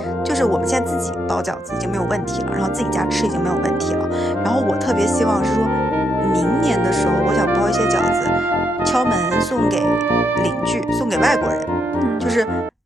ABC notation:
X:1
M:3/4
L:1/8
Q:1/4=114
K:Bb
V:1 name="Cornet"
f4 f z | g2 f2 b2 | g2 e2 f g | a2 a4 |
g4 f2 | a a a a a a | b b b b b b | g g b b f f |]
V:2 name="Trumpet"
c2 B e d c | d B F G G F | G3 B c2 | f d A B B A |
B3 c d e | f3 e e c | d4- d z | c B F G A2 |]
V:3 name="Euphonium"
F,4- F, z | z2 D4 | C2 E F E2 | D2 C2 E2 |
D F D2 F2- | F4- F z | D2 B, C D2 | E2 D2 C E |]
V:4 name="French horn"
B4 A z | B,6 | C D E D3 | C4 E2 |
D G3 F2 | E E E E E E | D D D D D D | E E D D C C |]
V:5 name="Bass trombone" clef=bass
F,,4 F,, z | B,,,2 C,,2 D,,2 | E,,2 F,,2 G,,2 | F,,2 D,,2 C,,2 |
B,,,2 D,,2 C,,2 | F,,, F,,, F,,, F,,, F,,, F,,, | B,,, B,,, B,,, B,,, B,,, B,,, | E,, E,, F,, F,, F,, F,, |]